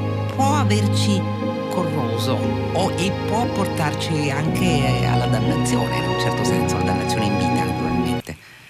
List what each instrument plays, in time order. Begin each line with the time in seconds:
Already playing: felt piano D#2 A#3 D#4 A#4, cello section G#2, viola section D#3 A#3, violin section C4 G#4 C#5
0.39 cello section G#2, felt piano G#2, viola section D#3 A#3, violin section C4 G#4 C5
1.41 felt piano A#3 D#4 C5
2.41 felt piano D#2, violin section A#4
3.43 felt piano A#3 D#4 C5
4.46 felt piano B1, cello section B2, viola section D#3 B3, violin section C#4 F#4 F#5
5.47 felt piano B3 D#4 C#5, violin section A#5
6.48 felt piano F#2, violin section G#5
7.51 felt piano B3 D#4 C#5
8.02 violin section F#5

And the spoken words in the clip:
può averci corroso o, e può portarci anche alla dannazione, in un certo senso, alla dannazione in vita naturalmente.